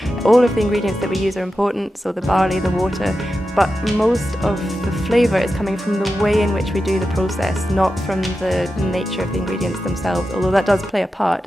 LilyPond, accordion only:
\new Staff \with { instrumentName = "Accordion" } { \time 4/4 \key d \lydian \tempo 4 = 110 <a gis'' b'' cis'''>2 r2 | <e a e' fis' cis''>1~ | <e a e' fis' cis''>2.~ <e a e' fis' cis''>8 <f bes f' g' d''>8~ | <f bes f' g' d''>1 |
<a gis' cis''>1 | }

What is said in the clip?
All of the ingredients that we use are important, so the barley, the water, but most of the flavour is coming from the way in which we do the process, not from the nature of the ingredients themselves, although that does play a part.